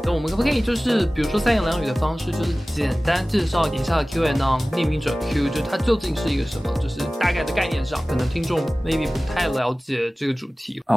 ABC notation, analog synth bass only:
X:1
M:4/4
L:1/16
Q:"Swing 16ths" 1/4=125
K:Eb
V:1 name="Analog synth bass" clef=bass
E,,, z E,,,4 C,, z E,,,3 E,,,3 A,,, z | z2 A,,,4 E,,, z2 E,, A,,,4- A,,, A,,, | B,,, z B,,,4 A,,, z B,,,3 B,,,3 B,,, z | z2 B,,,4 A,,, z B,,, z D,, z F,,, z B,,, z |
E,,, z E,,,4 C,, z E,,,3 E,,,3 A,,, z |]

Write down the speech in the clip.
我们可不可以就是比如说三言两语的方式，就是简单介绍一下 QAnon 匿名者 Q，就是它究竟是一个什么？就是大概的概念上，可能听众 maybe 不太了解这个主题啊。